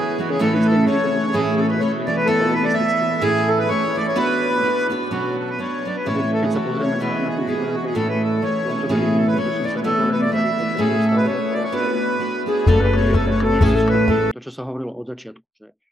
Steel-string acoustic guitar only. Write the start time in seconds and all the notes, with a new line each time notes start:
Already playing: E3 G#3 B3 E4
0.18 E3 G#3 B3 E4
0.39 A2 E3 A3 C#4 E4
0.86 E3 A3 C#4 E4
1.33 A2 E3 A3 C#4 E4
1.81 E3 A3 C#4 E4
2.07 E3 A3 C#4 E4
2.27 E3 A3 B3 E4
2.74 E3 A3 B3 E4
3.21 A2 E3 A3 C#4 E4
3.69 E3 A3 C#4 E4
3.95 E3 A3 C#4 E4
4.16 B3 D4 F#4 B4
4.63 B3 D4 F#4 B4
4.90 B3 D4 F#4 B4
5.11 B2 F#3 B3 C#4 D4
5.58 F#3 B3 C#4 D4
5.85 F#3 B3 C#4 D4
6.06 A2 E3 A3 C#4 E4
6.53 E3 A3 C#4 E4
7.00 E3 G#3 B3 E4
7.47 E3 G#3 B3 E4
7.95 A2 E3 A3 C#4 E4
8.42 E3 A3 C#4 E4
8.69 E3 A3 C#4 E4
8.89 A2 E3 A3 C#4 E4
9.36 E3 A3 C#4 E4
9.63 E3 A3 C#4 E4
9.84 E3 A3 B3 E4
10.31 E3 A3 B3 E4
10.58 E3 A3 B3 E4
10.78 A2 A3 C#4 E4 A4
11.26 A3 C#4 E4 A4
11.72 B3 D4 F#4 B4
12.19 B3 D4 F#4 B4
12.46 B3 D4 F#4 B4
12.67 F#3 A3 C#4 A4
13.13 F#3 A3 C#4 A4
13.61 A2 A3 C#4 E4 A4
14.08 A3 C#4 E4 A4